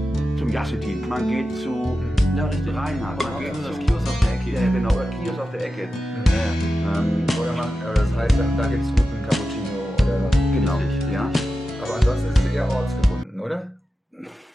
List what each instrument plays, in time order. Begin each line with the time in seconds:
Already playing: fingered electric bass C2, steel-string acoustic guitar A2 A3 C4 E4
0.13 fingered electric bass D2, steel-string acoustic guitar D3
0.48 steel-string acoustic guitar A3
0.82 steel-string acoustic guitar F#4
1.16 steel-string acoustic guitar A3
1.50 steel-string acoustic guitar F#4
1.84 fingered electric bass E1, steel-string acoustic guitar D4
2.18 fingered electric bass F#1, steel-string acoustic guitar F#2, kick, closed hi-hat
2.52 steel-string acoustic guitar E3, closed hi-hat
2.86 steel-string acoustic guitar E4, closed hi-hat
3.20 steel-string acoustic guitar E3, cross-stick, closed hi-hat
3.54 steel-string acoustic guitar E4, closed hi-hat
3.87 fingered electric bass A#1, steel-string acoustic guitar G#3, kick, closed hi-hat
4.05 steel-string acoustic guitar A#3
4.22 fingered electric bass B1, steel-string acoustic guitar B2, kick, closed hi-hat
4.56 steel-string acoustic guitar F#3, closed hi-hat
4.90 steel-string acoustic guitar E4, kick, closed hi-hat
5.25 steel-string acoustic guitar B2
5.60 steel-string acoustic guitar D#4
5.93 steel-string acoustic guitar B3
6.26 fingered electric bass E2, steel-string acoustic guitar E3 E4, kick, crash
6.60 steel-string acoustic guitar G#3, ride
6.95 steel-string acoustic guitar B3, ride
7.28 steel-string acoustic guitar E4, snare, ride
7.63 steel-string acoustic guitar B3, ride
7.96 fingered electric bass B1, steel-string acoustic guitar G#3, kick, ride
8.30 fingered electric bass C#2, steel-string acoustic guitar C#3 E4, kick, ride
8.63 steel-string acoustic guitar G#3, ride
8.97 steel-string acoustic guitar C#4, kick, ride
9.30 steel-string acoustic guitar E4, snare, ride
9.65 steel-string acoustic guitar C#4, ride
9.98 fingered electric bass B1, steel-string acoustic guitar G#3, kick, ride
10.32 fingered electric bass C#2, steel-string acoustic guitar C#3 A4, kick, ride
10.66 steel-string acoustic guitar C#4, ride
11.01 steel-string acoustic guitar F#4, ride
11.34 steel-string acoustic guitar A4, snare, ride
11.68 steel-string acoustic guitar E4, ride
11.85 steel-string acoustic guitar F#4
12.01 fingered electric bass A1, steel-string acoustic guitar C#4, kick, ride
12.35 fingered electric bass B1, steel-string acoustic guitar B2 B4, kick, ride
12.70 steel-string acoustic guitar B3, ride
13.03 steel-string acoustic guitar D#4, kick, ride